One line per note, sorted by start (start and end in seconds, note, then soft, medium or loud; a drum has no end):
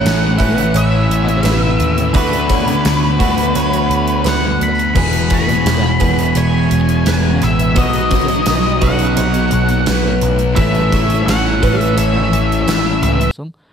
0.00 0.37 A2 medium
0.00 0.37 E3 medium
0.00 0.40 A3 loud
0.00 0.38 C#4 loud
0.00 0.37 E4 loud
0.00 0.38 C#5 medium
0.00 0.79 F#5 medium
0.05 0.38 A1 loud
0.05 snare loud
0.05 closed hi-hat loud
0.38 0.73 A1 medium
0.38 2.14 A2 medium
0.38 2.13 E3 medium
0.38 2.13 A3 medium
0.38 2.13 C#4 medium
0.38 2.12 E4 medium
0.38 0.74 B4 medium
0.38 kick medium
0.38 closed hi-hat medium
0.58 closed hi-hat medium
0.74 1.08 A1 medium
0.74 1.43 C#5 medium
0.74 2.20 E5 loud
0.74 closed hi-hat loud
1.09 1.43 A1 loud
1.09 closed hi-hat medium
1.28 closed hi-hat medium
1.43 1.78 A1 medium
1.43 2.13 B4 medium
1.43 snare loud
1.43 closed hi-hat medium
1.80 2.13 D#2 medium
1.80 closed hi-hat medium
1.98 closed hi-hat medium
2.13 2.82 D2 medium
2.13 3.17 D3 medium
2.13 3.18 A3 medium
2.13 3.20 B3 loud
2.13 4.94 D4 loud
2.13 3.18 F#4 loud
2.13 2.49 B4 medium
2.13 4.32 B4 medium
2.13 kick loud
2.13 closed hi-hat loud
2.33 closed hi-hat medium
2.49 3.20 C#5 medium
2.49 kick loud
2.49 closed hi-hat medium
2.68 closed hi-hat medium
2.85 3.18 D2 loud
2.85 snare loud
2.85 closed hi-hat loud
3.19 3.54 D2 medium
3.19 4.95 D3 medium
3.19 4.94 A3 medium
3.19 4.97 B3 medium
3.19 4.93 F#4 medium
3.19 3.55 B4 medium
3.19 kick medium
3.19 closed hi-hat medium
3.38 closed hi-hat medium
3.55 3.88 D2 medium
3.55 4.24 C#5 medium
3.55 closed hi-hat loud
3.73 closed hi-hat medium
3.89 4.23 D2 medium
3.89 closed hi-hat medium
4.08 closed hi-hat soft
4.24 4.58 D2 medium
4.24 4.95 B4 medium
4.24 snare loud
4.24 closed hi-hat loud
4.28 4.63 F#5 loud
4.60 4.93 D2 medium
4.60 4.96 B5 loud
4.60 closed hi-hat medium
4.79 closed hi-hat soft
4.95 5.63 E1 medium
4.95 5.98 E2 medium
4.95 5.98 B2 loud
4.95 5.99 E3 medium
4.95 5.99 G#3 loud
4.95 6.00 B3 loud
4.95 5.99 G#4 loud
4.95 5.33 B4 medium
4.95 5.33 B5 loud
4.95 kick loud
4.95 crash loud
5.13 closed hi-hat medium
5.30 6.00 C#5 medium
5.30 kick medium
5.30 closed hi-hat medium
5.34 6.40 B5 loud
5.49 closed hi-hat soft
5.65 5.99 E1 loud
5.65 snare loud
5.65 closed hi-hat loud
6.00 6.34 E1 medium
6.00 7.75 E2 medium
6.00 7.74 B2 medium
6.00 7.74 E3 medium
6.00 7.74 G#3 medium
6.00 7.74 B3 medium
6.00 7.73 G#4 medium
6.00 6.36 B4 medium
6.00 kick medium
6.00 closed hi-hat medium
6.19 closed hi-hat medium
6.35 6.69 E1 medium
6.35 7.06 C#5 medium
6.35 7.45 G#5 loud
6.35 closed hi-hat loud
6.71 7.04 E1 medium
6.71 closed hi-hat medium
6.89 closed hi-hat soft
7.06 7.40 E1 medium
7.06 7.75 B4 medium
7.06 snare loud
7.06 closed hi-hat medium
7.42 7.75 A1 medium
7.42 7.78 E5 loud
7.42 snare soft
7.42 closed hi-hat medium
7.59 closed hi-hat medium
7.75 8.43 B1 medium
7.75 8.78 B2 medium
7.75 8.79 F#3 medium
7.75 8.80 B3 loud
7.75 8.80 D#4 loud
7.75 8.80 F#4 loud
7.75 8.11 B4 loud
7.75 8.85 D#5 medium
7.75 kick loud
7.75 closed hi-hat loud
7.93 closed hi-hat medium
8.11 8.81 C#5 medium
8.11 kick loud
8.11 closed hi-hat medium
8.28 closed hi-hat medium
8.46 8.80 B1 loud
8.46 snare loud
8.46 closed hi-hat loud
8.81 9.15 B1 medium
8.81 10.55 B2 medium
8.81 10.55 F#3 medium
8.81 10.55 B3 medium
8.81 10.54 D#4 loud
8.81 10.54 F#4 medium
8.81 9.16 B4 medium
8.81 9.83 F#5 medium
8.81 kick medium
8.81 closed hi-hat medium
8.99 closed hi-hat medium
9.17 9.50 B1 loud
9.17 9.86 C#5 medium
9.17 closed hi-hat loud
9.34 closed hi-hat soft
9.51 9.85 B1 medium
9.51 closed hi-hat medium
9.69 closed hi-hat medium
9.86 10.20 B1 medium
9.86 10.56 B4 medium
9.86 snare loud
9.86 closed hi-hat medium
10.21 10.55 B1 medium
10.21 closed hi-hat medium
10.39 closed hi-hat soft
10.55 11.24 A1 loud
10.55 11.59 A2 medium
10.55 11.59 E3 medium
10.55 11.59 A3 medium
10.55 11.60 C#4 loud
10.55 11.61 A4 loud
10.55 10.91 B4 medium
10.55 11.28 E5 loud
10.55 kick loud
10.55 closed hi-hat loud
10.75 closed hi-hat soft
10.92 11.62 C#5 medium
10.92 kick loud
10.92 closed hi-hat medium
11.10 closed hi-hat soft
11.26 11.60 A1 loud
11.26 11.80 F#5 loud
11.26 snare loud
11.26 closed hi-hat loud
11.62 11.95 A1 medium
11.62 13.31 A2 medium
11.62 13.31 E3 medium
11.62 13.31 A3 medium
11.62 13.31 C#4 medium
11.62 13.31 A4 loud
11.62 11.97 B4 medium
11.62 kick medium
11.62 closed hi-hat medium
11.80 11.97 E5 loud
11.80 closed hi-hat medium
11.97 12.30 A1 medium
11.97 12.67 C#5 medium
11.97 13.03 E5 loud
11.97 closed hi-hat loud
12.32 12.65 A1 medium
12.32 closed hi-hat medium
12.52 closed hi-hat soft
12.67 13.00 A1 medium
12.67 13.31 B4 medium
12.67 snare loud
12.67 closed hi-hat medium
13.02 13.31 C#2 medium
13.02 13.31 E5 loud
13.02 closed hi-hat medium
13.21 closed hi-hat medium